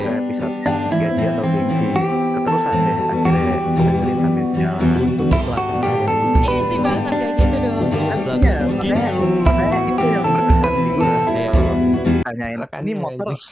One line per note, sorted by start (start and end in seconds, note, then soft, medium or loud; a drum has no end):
0.02 0.38 G3 soft
0.02 0.39 B3 soft
0.02 0.40 D4 soft
0.02 0.39 G4 soft
0.39 0.65 G3 medium
0.39 0.66 B3 medium
0.39 0.66 D4 medium
0.39 0.66 G4 medium
0.66 0.91 G2 medium
0.66 0.91 D3 medium
0.66 0.90 G3 medium
0.66 0.92 B3 medium
0.66 0.92 D4 medium
0.66 0.92 G4 medium
0.91 1.05 E3 medium
0.91 1.06 B3 medium
0.91 1.06 C4 medium
0.91 1.43 E4 medium
0.91 1.05 E4 medium
1.06 1.17 B3 soft
1.06 1.17 C4 soft
1.06 1.17 E4 soft
1.16 1.43 A2 medium
1.16 1.41 E3 medium
1.16 1.43 B3 medium
1.16 1.42 C4 medium
1.16 1.44 E4 medium
1.42 1.57 E3 medium
1.42 1.57 B3 medium
1.42 1.97 C4 medium
1.42 1.58 C4 medium
1.42 1.56 E4 medium
1.57 1.69 B3 soft
1.57 1.69 C4 soft
1.57 1.69 E4 medium
1.69 1.95 A2 medium
1.69 1.92 E3 medium
1.69 1.94 B3 medium
1.69 1.93 C4 medium
1.69 1.95 E4 medium
1.93 2.08 E3 medium
1.93 2.08 B3 medium
1.93 2.09 C4 medium
1.93 2.06 E4 medium
1.93 2.47 G4 loud
2.08 2.46 B3 soft
2.08 2.45 C4 soft
2.08 2.46 E4 soft
2.46 2.71 E3 medium
2.46 2.72 B3 medium
2.46 2.72 C4 medium
2.46 2.73 E4 medium
2.46 3.25 A4 loud
2.72 2.98 A2 medium
2.72 2.96 E3 medium
2.72 2.98 B3 medium
2.72 2.98 C4 medium
2.72 2.99 E4 medium
2.97 3.12 E3 medium
2.97 3.13 G3 medium
2.97 3.12 B3 medium
2.97 3.11 F#4 medium
3.12 3.24 E3 soft
3.12 3.24 G3 soft
3.12 3.25 B3 soft
3.12 3.24 F#4 medium
3.24 3.50 E2 medium
3.24 3.50 B2 medium
3.24 3.47 E3 medium
3.24 3.49 G3 medium
3.24 3.50 B3 medium
3.24 3.51 F#4 medium
3.24 4.38 G4 medium
3.49 3.64 E3 medium
3.49 3.65 G3 medium
3.49 3.64 B3 medium
3.49 3.63 F#4 medium
3.64 3.75 E3 soft
3.64 3.76 G3 soft
3.64 3.76 B3 soft
3.64 3.76 F#4 soft
3.75 4.02 E2 medium
3.75 4.02 B2 medium
3.75 4.00 E3 medium
3.75 4.02 G3 medium
3.75 4.02 B3 medium
3.75 4.03 F#4 medium
4.01 4.16 E3 medium
4.01 4.16 G3 medium
4.01 4.16 B3 medium
4.01 4.18 F#4 medium
4.17 4.53 E3 soft
4.17 4.54 G3 soft
4.17 4.54 B3 medium
4.38 5.02 F#4 medium
4.54 4.79 E3 medium
4.54 4.79 G3 medium
4.54 4.79 B3 medium
4.54 4.80 F#4 medium
4.79 5.05 E2 medium
4.79 5.05 B2 medium
4.79 5.04 E3 medium
4.79 5.05 G3 medium
4.79 5.06 B3 medium
4.79 5.06 F#4 medium
5.05 5.20 E3 medium
5.05 5.20 G3 medium
5.05 5.19 B3 medium
5.05 5.18 F#4 medium
5.19 5.31 E3 soft
5.19 5.31 G3 soft
5.19 5.31 B3 medium
5.19 5.31 F#4 medium
5.31 5.72 G2 medium
5.31 5.72 D3 medium
5.31 5.72 G3 medium
5.31 5.71 B3 medium
5.31 5.71 D4 medium
5.31 5.40 E4 medium
5.31 5.69 G4 medium
5.31 kick medium
5.31 crash medium
5.57 5.82 F#4 medium
5.71 5.83 G3 soft
5.71 5.83 B3 soft
5.71 5.83 D4 soft
5.71 5.83 G4 soft
5.83 6.09 G2 medium
5.83 6.09 D3 medium
5.83 6.07 G3 medium
5.83 6.08 B3 medium
5.83 6.09 D4 medium
5.83 6.07 G4 medium
5.83 6.10 G4 medium
6.08 6.23 G3 soft
6.08 6.23 B3 medium
6.08 6.23 D4 medium
6.08 6.21 G4 medium
6.08 6.48 A4 medium
6.22 6.32 G3 soft
6.22 6.33 B3 soft
6.22 6.34 D4 soft
6.22 6.35 G4 medium
6.33 6.49 G3 medium
6.33 6.49 B3 soft
6.33 6.49 D4 medium
6.33 6.47 G4 medium
6.33 kick loud
6.48 6.59 G3 soft
6.48 6.60 B3 soft
6.48 6.61 D4 soft
6.48 6.61 G4 medium
6.48 6.85 B4 loud
6.60 6.75 G3 medium
6.60 6.76 B3 medium
6.60 6.76 D4 medium
6.60 6.75 G4 medium
6.76 6.88 G3 soft
6.76 6.88 B3 soft
6.76 6.88 D4 soft
6.76 6.87 G4 soft
6.85 7.13 G2 medium
6.85 7.14 D3 medium
6.85 7.12 G3 medium
6.85 6.92 G4 medium
6.89 7.13 B3 medium
6.89 7.14 D4 medium
6.89 7.14 G4 medium
7.12 7.39 G3 medium
7.12 7.39 B3 medium
7.12 7.86 D4 medium
7.12 7.40 D4 medium
7.16 7.40 G4 medium
7.39 7.79 G2 medium
7.39 7.80 D3 medium
7.39 7.80 G3 medium
7.39 7.79 B3 medium
7.39 7.79 D4 medium
7.39 7.78 G4 medium
7.39 kick loud
7.79 7.91 G3 soft
7.79 7.91 B3 soft
7.79 7.91 D4 medium
7.79 7.91 G4 medium
7.91 8.17 G2 medium
7.91 8.17 D3 medium
7.91 8.16 G3 medium
7.91 8.16 B3 medium
7.91 8.17 D4 medium
7.91 8.18 G4 medium
8.17 8.31 G3 medium
8.17 8.31 B3 medium
8.17 8.31 D4 medium
8.17 8.29 G4 medium
8.31 8.41 G3 soft
8.31 8.43 B3 medium
8.31 8.43 D4 medium
8.31 8.42 G4 medium
8.42 8.57 G3 medium
8.42 8.57 B3 medium
8.42 8.58 D4 medium
8.42 8.56 G4 medium
8.42 kick loud
8.58 8.68 G3 soft
8.58 8.69 B3 medium
8.58 8.70 D4 medium
8.58 8.69 G4 medium
8.69 8.83 G3 medium
8.69 8.84 B3 medium
8.69 8.84 D4 medium
8.69 8.82 G4 medium
8.83 8.94 G3 soft
8.83 8.95 B3 soft
8.83 8.95 D4 medium
8.83 8.95 G4 medium
8.94 9.20 G2 medium
8.94 9.20 D3 medium
8.94 9.20 G3 medium
8.94 9.21 B3 medium
8.94 9.21 D4 medium
8.94 9.21 G4 medium
9.20 9.46 E3 medium
9.20 9.47 B3 medium
9.20 9.47 C4 medium
9.20 9.47 E4 medium
9.46 9.87 A2 medium
9.46 9.87 E3 medium
9.46 9.87 B3 medium
9.46 9.87 C4 medium
9.46 9.72 E4 medium
9.46 9.86 E4 medium
9.46 kick medium
9.72 9.98 F#4 medium
9.87 9.99 B3 soft
9.87 9.98 C4 soft
9.87 9.98 E4 soft
9.98 10.24 A2 medium
9.98 10.24 E3 medium
9.98 10.25 B3 medium
9.98 10.25 C4 medium
9.98 10.25 E4 medium
9.98 10.24 G4 medium
10.24 10.39 E3 medium
10.24 10.38 B3 medium
10.24 10.39 C4 medium
10.24 10.37 E4 medium
10.24 10.63 A4 medium
10.38 10.50 B3 soft
10.38 10.50 C4 soft
10.38 10.50 E4 medium
10.50 10.64 E3 medium
10.50 10.65 B3 medium
10.50 10.65 C4 medium
10.50 10.63 E4 medium
10.50 kick loud
10.64 10.77 B3 soft
10.64 10.76 C4 soft
10.64 10.76 E4 medium
10.64 10.99 B4 loud
10.76 10.90 E3 medium
10.76 10.90 B3 medium
10.76 10.91 C4 medium
10.76 10.88 E4 medium
10.90 11.02 B3 soft
10.90 11.01 C4 soft
10.90 11.01 E4 medium
11.01 11.27 A2 medium
11.01 11.27 E3 medium
11.01 11.27 B3 medium
11.01 11.27 C4 medium
11.01 11.28 E4 medium
11.01 11.28 A4 medium
11.27 11.53 G3 medium
11.27 11.53 B3 medium
11.27 12.01 E4 medium
11.27 11.54 E4 medium
11.27 11.54 F#4 medium
11.53 11.94 E2 medium
11.53 11.94 B2 medium
11.53 11.94 G3 medium
11.53 11.94 B3 medium
11.53 11.93 E4 medium
11.53 11.92 F#4 medium
11.53 kick loud
11.93 12.04 G3 soft
11.93 12.05 B3 soft
11.93 12.05 E4 medium
11.93 12.05 F#4 medium
12.05 12.23 E2 medium
12.05 12.23 B2 medium
12.05 12.23 G3 medium
12.05 12.23 B3 medium
12.05 12.23 E4 medium
12.05 12.23 F#4 medium